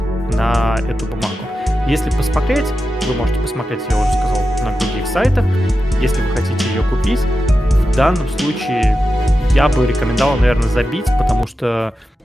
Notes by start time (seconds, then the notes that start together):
Already playing: F#1 F#3 A3 E4 F#4 A4 C#5 E5 G#5
0.32 G#1 D#4 F#4 G#4 B4 D#5, closed hi-hat
0.54 G#1, closed hi-hat
0.77 closed hi-hat
0.99 F#1, closed hi-hat
1.22 snare, closed hi-hat
1.44 F#5
1.66 G#1, closed hi-hat
2.00 A1
2.11 G#1, closed hi-hat
2.33 G#1, closed hi-hat
2.55 D#5, closed hi-hat
2.78 closed hi-hat
3.01 snare, closed hi-hat
3.23 G#1 B4
3.90 F#1 F#3 A3 E4 F#4 A4 F#5, kick, closed hi-hat, crash
4.13 F#1, kick, closed hi-hat
4.35 closed hi-hat
4.57 closed hi-hat
4.80 snare, closed hi-hat
5.03 A5
5.25 F#2, kick, closed hi-hat
5.69 F#1, kick, closed hi-hat
5.92 F#1, kick, closed hi-hat
6.14 G#5, closed hi-hat
6.37 F#2, closed hi-hat
6.59 E5, snare, closed hi-hat
6.81 F#1 C#5, kick
7.04 F#1, kick, closed hi-hat
7.48 G#1 D#4 F#4 G#4 B4 D#5, kick, closed hi-hat
7.71 G#1, kick, closed hi-hat
7.93 closed hi-hat
8.16 F#1, closed hi-hat
8.38 snare, closed hi-hat
8.60 F#5
8.83 G#1, kick, closed hi-hat
9.17 A1
9.28 G#1, kick, closed hi-hat
9.50 G#1, kick, closed hi-hat
9.72 D#5, closed hi-hat
9.95 closed hi-hat
10.17 snare, closed hi-hat
10.39 G#1 B4, kick
10.62 closed hi-hat
11.06 F#1 E3 F#3 A3 E4 F#4 A4 F#5, kick, closed hi-hat
11.29 F#1, kick, closed hi-hat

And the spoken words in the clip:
на эту бумагу. Если посмотреть, вы можете посмотреть, я уже сказал, на других сайтах, если вы хотите ее купить. В данном случае я бы рекомендовал, наверное, забить, потому что